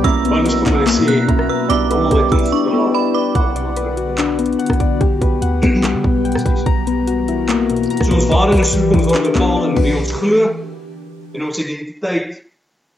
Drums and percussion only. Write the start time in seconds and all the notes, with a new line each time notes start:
0.04 kick, closed hi-hat
0.25 closed hi-hat
0.46 closed hi-hat
0.66 kick, clap, closed hi-hat
0.87 clap, closed hi-hat
1.08 closed hi-hat
1.28 kick, closed hi-hat
1.39 cross-stick
1.70 closed hi-hat
1.91 closed hi-hat
2.11 kick, closed hi-hat
2.32 kick, closed hi-hat
2.39 closed hi-hat
2.46 closed hi-hat
3.35 kick, closed hi-hat
3.56 closed hi-hat
3.76 closed hi-hat
3.97 closed hi-hat
4.18 clap, closed hi-hat
4.39 closed hi-hat
4.46 closed hi-hat
4.52 closed hi-hat
4.59 closed hi-hat
4.66 kick, cross-stick, closed hi-hat
4.73 closed hi-hat
4.80 kick, closed hi-hat
5.01 kick, closed hi-hat
5.21 kick, closed hi-hat
5.42 closed hi-hat
5.63 kick, closed hi-hat
5.84 clap, closed hi-hat
6.04 kick
6.25 closed hi-hat
6.32 cross-stick, closed hi-hat
6.39 closed hi-hat
6.46 kick, closed hi-hat
6.66 kick, closed hi-hat
6.87 closed hi-hat
7.08 closed hi-hat
7.28 closed hi-hat
7.49 clap, closed hi-hat
7.70 closed hi-hat
7.77 closed hi-hat
7.83 closed hi-hat
7.90 closed hi-hat
7.97 kick, cross-stick, closed hi-hat
8.04 closed hi-hat
8.11 kick, closed hi-hat
8.32 kick, closed hi-hat
8.52 kick, closed hi-hat, open hi-hat
8.58 closed hi-hat
8.63 cross-stick, closed hi-hat
8.68 closed hi-hat
8.73 closed hi-hat
8.94 kick, closed hi-hat
8.99 closed hi-hat
9.04 closed hi-hat
9.09 closed hi-hat
9.15 clap
9.25 closed hi-hat
9.35 kick, clap
9.77 kick, crash